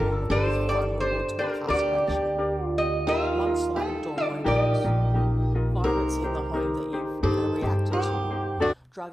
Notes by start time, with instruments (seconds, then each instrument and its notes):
Already playing: resonator guitar played with a steel bar A#4
0.00 upright bass G1, ukulele D4 F4 A#4
0.12 resonator guitar played with a steel bar A4
0.30 upright bass G1, ukulele D4 G4 D5, steel-string acoustic guitar A4, resonator guitar played with a steel bar C5
0.69 ukulele D4 G4 D5, resonator guitar played with a steel bar D5
1.00 ukulele D4 G4 D5, resonator guitar played with a steel bar C5
1.39 ukulele D4 G4 D5, resonator guitar played with a steel bar A#4
1.68 upright bass D2, ukulele D4 G4 A#4 D5, steel-string acoustic guitar G4, resonator guitar played with a steel bar D5
2.08 upright bass D2, ukulele D4 G4 D5
2.38 ukulele D4 G4 A#4 D5
2.64 steel-string acoustic guitar F4
2.78 ukulele G4, resonator guitar played with a steel bar D#5
3.07 upright bass D#2, ukulele D#4 F4 G4 A#4, steel-string acoustic guitar F4, resonator guitar played with a steel bar F5
3.46 ukulele D#4 F4 A#4
3.76 ukulele D#4 F4 G4, steel-string acoustic guitar A4
4.16 ukulele D#4 F4, resonator guitar played with a steel bar D5
4.44 upright bass A#1, ukulele D#4 F4 G4 A#4, steel-string acoustic guitar G4, resonator guitar played with a steel bar D#5
4.84 upright bass A#1, ukulele D#4 F4 A#4
5.14 ukulele D#4 F4 G4 A#4
5.55 ukulele D#4 F4 A#4
5.84 upright bass C2, ukulele D#4 G4 A#4 C5, steel-string acoustic guitar A#4
6.24 ukulele D#4 G4 C5
6.53 ukulele D#4 G4 A#4 C5
6.93 ukulele D#4 G4 C5
7.23 upright bass G2, ukulele D#4 G4 C5, steel-string acoustic guitar A4
7.62 upright bass G2, ukulele D#4 G4 C5
7.91 ukulele D#4 G4 A#4 C5, steel-string acoustic guitar G4
8.31 ukulele D#4 G4 C5
8.60 upright bass D2, ukulele D4 F#4 A4 D5, steel-string acoustic guitar F#4